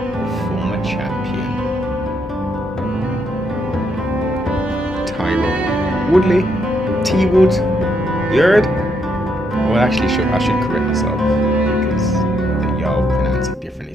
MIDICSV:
0, 0, Header, 1, 5, 480
1, 0, Start_track
1, 0, Tempo, 480000
1, 1097, Time_signature, 7, 3, 24, 8
1, 13544, End_track
2, 0, Start_track
2, 0, Title_t, "Kora"
2, 0, Program_c, 0, 46
2, 0, Note_on_c, 0, 60, 59
2, 0, Note_on_c, 0, 62, 76
2, 0, Note_on_c, 0, 64, 62
2, 130, Note_off_c, 0, 62, 0
2, 134, Note_on_c, 0, 62, 70
2, 244, Note_off_c, 0, 64, 0
2, 377, Note_on_c, 0, 64, 63
2, 609, Note_off_c, 0, 60, 0
2, 613, Note_on_c, 0, 60, 69
2, 854, Note_on_c, 0, 57, 67
2, 1092, Note_on_c, 0, 59, 77
2, 1152, Note_off_c, 0, 60, 0
2, 1332, Note_off_c, 0, 59, 0
2, 1336, Note_on_c, 0, 59, 63
2, 1579, Note_on_c, 0, 60, 64
2, 1639, Note_off_c, 0, 59, 0
2, 1814, Note_off_c, 0, 62, 0
2, 1825, Note_on_c, 0, 62, 66
2, 1944, Note_off_c, 0, 64, 0
2, 2058, Note_on_c, 0, 64, 59
2, 2290, Note_off_c, 0, 62, 0
2, 2294, Note_on_c, 0, 62, 72
2, 2537, Note_on_c, 0, 59, 58
2, 2597, Note_off_c, 0, 60, 0
2, 2769, Note_off_c, 0, 59, 0
2, 2773, Note_on_c, 0, 59, 65
2, 2851, Note_off_c, 0, 57, 0
2, 3011, Note_off_c, 0, 59, 0
2, 3015, Note_on_c, 0, 59, 60
2, 3260, Note_on_c, 0, 60, 60
2, 3320, Note_off_c, 0, 59, 0
2, 3490, Note_off_c, 0, 62, 0
2, 3494, Note_on_c, 0, 62, 67
2, 3625, Note_off_c, 0, 64, 0
2, 3733, Note_on_c, 0, 64, 59
2, 3968, Note_off_c, 0, 60, 0
2, 3972, Note_on_c, 0, 60, 73
2, 4212, Note_on_c, 0, 57, 62
2, 4455, Note_on_c, 0, 59, 74
2, 4515, Note_off_c, 0, 60, 0
2, 4696, Note_off_c, 0, 59, 0
2, 4700, Note_on_c, 0, 59, 68
2, 4940, Note_on_c, 0, 60, 63
2, 5000, Note_off_c, 0, 59, 0
2, 5173, Note_off_c, 0, 62, 0
2, 5183, Note_on_c, 0, 62, 69
2, 5300, Note_off_c, 0, 64, 0
2, 5428, Note_on_c, 0, 64, 71
2, 5660, Note_off_c, 0, 62, 0
2, 5664, Note_on_c, 0, 62, 78
2, 5904, Note_on_c, 0, 59, 63
2, 5964, Note_off_c, 0, 60, 0
2, 6135, Note_off_c, 0, 59, 0
2, 6139, Note_on_c, 0, 59, 78
2, 6209, Note_off_c, 0, 57, 0
2, 6382, Note_off_c, 0, 59, 0
2, 6386, Note_on_c, 0, 59, 69
2, 6629, Note_on_c, 0, 60, 75
2, 6689, Note_off_c, 0, 59, 0
2, 6863, Note_off_c, 0, 62, 0
2, 6867, Note_on_c, 0, 62, 70
2, 6995, Note_off_c, 0, 64, 0
2, 7099, Note_on_c, 0, 64, 61
2, 7338, Note_off_c, 0, 60, 0
2, 7342, Note_on_c, 0, 60, 83
2, 7583, Note_on_c, 0, 57, 62
2, 7824, Note_on_c, 0, 59, 72
2, 7884, Note_off_c, 0, 60, 0
2, 8061, Note_off_c, 0, 59, 0
2, 8065, Note_on_c, 0, 59, 72
2, 8300, Note_on_c, 0, 60, 64
2, 8360, Note_off_c, 0, 59, 0
2, 8540, Note_off_c, 0, 62, 0
2, 8544, Note_on_c, 0, 62, 66
2, 8666, Note_off_c, 0, 64, 0
2, 8785, Note_on_c, 0, 64, 67
2, 9024, Note_off_c, 0, 62, 0
2, 9028, Note_on_c, 0, 62, 82
2, 9265, Note_on_c, 0, 59, 63
2, 9325, Note_off_c, 0, 60, 0
2, 9507, Note_on_c, 0, 60, 73
2, 9567, Note_off_c, 0, 59, 0
2, 9580, Note_off_c, 0, 57, 0
2, 9743, Note_off_c, 0, 64, 0
2, 9747, Note_on_c, 0, 64, 64
2, 9987, Note_on_c, 0, 66, 71
2, 10219, Note_off_c, 0, 64, 0
2, 10223, Note_on_c, 0, 64, 80
2, 10458, Note_off_c, 0, 64, 0
2, 10462, Note_on_c, 0, 64, 76
2, 10697, Note_off_c, 0, 66, 0
2, 10701, Note_on_c, 0, 66, 75
2, 10708, Note_off_c, 0, 62, 0
2, 10942, Note_off_c, 0, 64, 0
2, 10946, Note_on_c, 0, 64, 65
2, 11181, Note_off_c, 0, 60, 0
2, 11185, Note_on_c, 0, 60, 84
2, 11418, Note_off_c, 0, 64, 0
2, 11422, Note_on_c, 0, 64, 69
2, 11655, Note_off_c, 0, 66, 0
2, 11659, Note_on_c, 0, 66, 74
2, 11903, Note_off_c, 0, 64, 0
2, 11907, Note_on_c, 0, 64, 69
2, 12140, Note_off_c, 0, 64, 0
2, 12144, Note_on_c, 0, 64, 76
2, 12378, Note_off_c, 0, 66, 0
2, 12382, Note_on_c, 0, 66, 86
2, 12616, Note_off_c, 0, 64, 0
2, 12620, Note_on_c, 0, 64, 72
2, 12851, Note_off_c, 0, 60, 0
2, 12855, Note_on_c, 0, 60, 91
2, 13092, Note_off_c, 0, 64, 0
2, 13096, Note_on_c, 0, 64, 75
2, 13326, Note_off_c, 0, 66, 0
2, 13330, Note_on_c, 0, 66, 77
2, 13544, Note_off_c, 0, 60, 0
2, 13544, Note_off_c, 0, 64, 0
2, 13544, Note_off_c, 0, 66, 0
2, 13544, End_track
3, 0, Start_track
3, 0, Title_t, "Cello"
3, 0, Program_c, 1, 42
3, 0, Note_on_c, 1, 59, 79
3, 145, Note_on_c, 1, 57, 81
3, 160, Note_off_c, 1, 59, 0
3, 383, Note_on_c, 1, 54, 83
3, 398, Note_off_c, 1, 57, 0
3, 629, Note_on_c, 1, 55, 74
3, 644, Note_off_c, 1, 54, 0
3, 1095, Note_on_c, 1, 59, 82
3, 1110, Note_off_c, 1, 55, 0
3, 2059, Note_off_c, 1, 59, 0
3, 2805, Note_on_c, 1, 57, 72
3, 3045, Note_on_c, 1, 60, 73
3, 3060, Note_off_c, 1, 57, 0
3, 3268, Note_off_c, 1, 60, 0
3, 3274, Note_on_c, 1, 57, 72
3, 3507, Note_on_c, 1, 59, 77
3, 3522, Note_off_c, 1, 57, 0
3, 3744, Note_on_c, 1, 57, 81
3, 3759, Note_off_c, 1, 59, 0
3, 3991, Note_on_c, 1, 60, 78
3, 4006, Note_off_c, 1, 57, 0
3, 4460, Note_off_c, 1, 60, 0
3, 4466, Note_on_c, 1, 62, 86
3, 5145, Note_off_c, 1, 62, 0
3, 5186, Note_on_c, 1, 64, 93
3, 5437, Note_on_c, 1, 66, 94
3, 5452, Note_off_c, 1, 64, 0
3, 5680, Note_on_c, 1, 62, 84
3, 5695, Note_off_c, 1, 66, 0
3, 5916, Note_on_c, 1, 59, 81
3, 5931, Note_off_c, 1, 62, 0
3, 6150, Note_off_c, 1, 59, 0
3, 6158, Note_on_c, 1, 55, 96
3, 6405, Note_on_c, 1, 57, 85
3, 6420, Note_off_c, 1, 55, 0
3, 6633, Note_on_c, 1, 59, 77
3, 6648, Note_off_c, 1, 57, 0
3, 6871, Note_on_c, 1, 57, 87
3, 6886, Note_off_c, 1, 59, 0
3, 7110, Note_on_c, 1, 59, 91
3, 7124, Note_off_c, 1, 57, 0
3, 7339, Note_off_c, 1, 59, 0
3, 7345, Note_on_c, 1, 55, 79
3, 7581, Note_on_c, 1, 54, 77
3, 7596, Note_off_c, 1, 55, 0
3, 7828, Note_on_c, 1, 52, 83
3, 7843, Note_off_c, 1, 54, 0
3, 9263, Note_off_c, 1, 52, 0
3, 9512, Note_on_c, 1, 57, 100
3, 9996, Note_on_c, 1, 60, 100
3, 10011, Note_off_c, 1, 57, 0
3, 10229, Note_on_c, 1, 59, 101
3, 10244, Note_off_c, 1, 60, 0
3, 10690, Note_off_c, 1, 59, 0
3, 10696, Note_on_c, 1, 57, 86
3, 11142, Note_off_c, 1, 57, 0
3, 11172, Note_on_c, 1, 57, 100
3, 11893, Note_on_c, 1, 54, 80
3, 11908, Note_off_c, 1, 57, 0
3, 12611, Note_off_c, 1, 54, 0
3, 13544, End_track
4, 0, Start_track
4, 0, Title_t, "Double bass"
4, 0, Program_c, 2, 43
4, 131, Note_on_c, 2, 40, 79
4, 521, Note_off_c, 2, 40, 0
4, 616, Note_on_c, 2, 33, 93
4, 1005, Note_off_c, 2, 33, 0
4, 1096, Note_on_c, 2, 31, 84
4, 1680, Note_off_c, 2, 31, 0
4, 1819, Note_on_c, 2, 38, 78
4, 2208, Note_off_c, 2, 38, 0
4, 2298, Note_on_c, 2, 31, 83
4, 2688, Note_off_c, 2, 31, 0
4, 2782, Note_on_c, 2, 33, 82
4, 3364, Note_off_c, 2, 33, 0
4, 3499, Note_on_c, 2, 40, 80
4, 3888, Note_off_c, 2, 40, 0
4, 3982, Note_on_c, 2, 38, 91
4, 4371, Note_off_c, 2, 38, 0
4, 4461, Note_on_c, 2, 31, 86
4, 5044, Note_off_c, 2, 31, 0
4, 5182, Note_on_c, 2, 38, 88
4, 5570, Note_off_c, 2, 38, 0
4, 5665, Note_on_c, 2, 31, 100
4, 6052, Note_off_c, 2, 31, 0
4, 6146, Note_on_c, 2, 33, 79
4, 6727, Note_off_c, 2, 33, 0
4, 6863, Note_on_c, 2, 40, 88
4, 7251, Note_off_c, 2, 40, 0
4, 7347, Note_on_c, 2, 33, 101
4, 7733, Note_off_c, 2, 33, 0
4, 7827, Note_on_c, 2, 31, 90
4, 8406, Note_off_c, 2, 31, 0
4, 8542, Note_on_c, 2, 38, 85
4, 8929, Note_off_c, 2, 38, 0
4, 9020, Note_on_c, 2, 31, 96
4, 9407, Note_off_c, 2, 31, 0
4, 9505, Note_on_c, 2, 38, 87
4, 10083, Note_off_c, 2, 38, 0
4, 10214, Note_on_c, 2, 33, 93
4, 10602, Note_off_c, 2, 33, 0
4, 10700, Note_on_c, 2, 38, 91
4, 11086, Note_off_c, 2, 38, 0
4, 11181, Note_on_c, 2, 38, 95
4, 11759, Note_off_c, 2, 38, 0
4, 11905, Note_on_c, 2, 33, 92
4, 12287, Note_off_c, 2, 33, 0
4, 12383, Note_on_c, 2, 38, 98
4, 12765, Note_off_c, 2, 38, 0
4, 12856, Note_on_c, 2, 36, 92
4, 13434, Note_off_c, 2, 36, 0
4, 13544, End_track
5, 0, Start_track
5, 0, Title_t, "Frame drum"
5, 2775, Note_on_c, 9, 64, 58
5, 2875, Note_off_c, 9, 64, 0
5, 3262, Note_on_c, 9, 64, 16
5, 3362, Note_off_c, 9, 64, 0
5, 3735, Note_on_c, 9, 64, 60
5, 3835, Note_off_c, 9, 64, 0
5, 4227, Note_on_c, 9, 64, 17
5, 4327, Note_off_c, 9, 64, 0
5, 4465, Note_on_c, 9, 64, 60
5, 4565, Note_off_c, 9, 64, 0
5, 4942, Note_on_c, 9, 64, 18
5, 5042, Note_off_c, 9, 64, 0
5, 5418, Note_on_c, 9, 64, 55
5, 5518, Note_off_c, 9, 64, 0
5, 5907, Note_on_c, 9, 64, 17
5, 6007, Note_off_c, 9, 64, 0
5, 6145, Note_on_c, 9, 64, 57
5, 6245, Note_off_c, 9, 64, 0
5, 6630, Note_on_c, 9, 64, 16
5, 6730, Note_off_c, 9, 64, 0
5, 7099, Note_on_c, 9, 64, 60
5, 7199, Note_off_c, 9, 64, 0
5, 7578, Note_on_c, 9, 64, 18
5, 7678, Note_off_c, 9, 64, 0
5, 7811, Note_on_c, 9, 64, 60
5, 7911, Note_off_c, 9, 64, 0
5, 8536, Note_on_c, 9, 64, 20
5, 8636, Note_off_c, 9, 64, 0
5, 8772, Note_on_c, 9, 64, 51
5, 8872, Note_off_c, 9, 64, 0
5, 9017, Note_on_c, 9, 64, 18
5, 9117, Note_off_c, 9, 64, 0
5, 13544, End_track
0, 0, End_of_file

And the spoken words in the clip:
the former champion Tyrone Woodley or T Wood. You heard? Well, actually, I should correct myself because that y'all pronounce it differently.